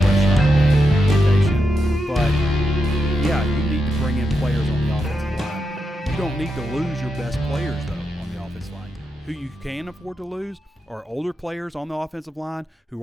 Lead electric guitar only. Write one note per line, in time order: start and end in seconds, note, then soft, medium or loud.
0.04 0.38 D5 medium
0.39 0.73 C5 medium
0.74 1.09 A4 medium
1.11 1.45 G4 medium
1.47 3.56 F4 loud
5.05 5.40 C5 medium
5.05 5.39 A5 medium
5.41 5.73 C5 medium
5.41 5.75 A5 loud
5.78 6.09 C5 medium
5.78 6.11 A5 medium
6.13 6.45 D5 loud
6.13 6.47 G5 loud
6.49 6.81 D5 medium
6.49 6.83 G5 medium
6.86 7.17 D5 medium
6.86 7.19 G5 medium
7.21 7.76 D5 medium
9.36 10.04 D6 loud
10.08 10.41 C6 medium
10.42 10.76 A5 medium
10.80 11.13 G#5 medium
11.17 11.49 G5 medium
11.53 11.85 F5 medium
11.87 12.20 D5 medium
12.22 12.85 D5 loud